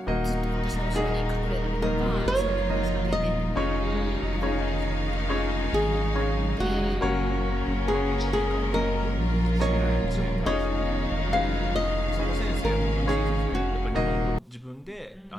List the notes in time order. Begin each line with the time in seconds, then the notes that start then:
Already playing: F#4
0.07 D#1 A#2 D#3 A#3 D#4 F#4 A#4 D#5
0.73 D#1
0.94 A#3 D#4 F#4 G#4 A#4 D#5
1.82 F3 F#3 A#3 D#4 F4 A#4 D#5
2.26 F#1 C#5
2.69 F#3 A#3 D#4 A#4 D#5
3.12 D#1 D#5
3.55 F1 C#3 D#3 G#3 C#4 D#4 F4 G#4 C#5 F5
4.22 F1
4.42 C#4 D#4 F4 G#4 C#5
5.29 C#4 D#4 F4 G#4 C#5
5.73 G#1 G#4
6.14 C#4 D#4 G#4 C#5 F5
6.59 F1 F#4
7.01 F#1 A#2 C#3 A#3 C#4 F#4 A#4 C#5
7.67 F#1
7.87 A#3 C#4 F#4 G#4 A#4 B4
7.95 C#5
8.33 G#4
8.73 F#3 A#3 C#4 A#4 D#5
9.16 A#1 F3 F4
9.59 F#3 A#3 C#4 A#4 C#5 D#5
10.03 D#1
10.45 F1 C#3 D#3 G#3 C#4 D#4 F4 G#4 C#5 D#5 F5
11.11 F1
11.33 C#4 D#4 F4 G#4 B4 F5
11.76 D#5
12.19 C#3 C#4 D#4 F4 G#4 D#5
12.64 G#1 A#4
13.06 C#4 D#4 G#4 C#5 F5
13.52 F1 F#4
13.93 D#1 A#2 D#3 F#3 A#3 D#4 F#4 A#4 D#5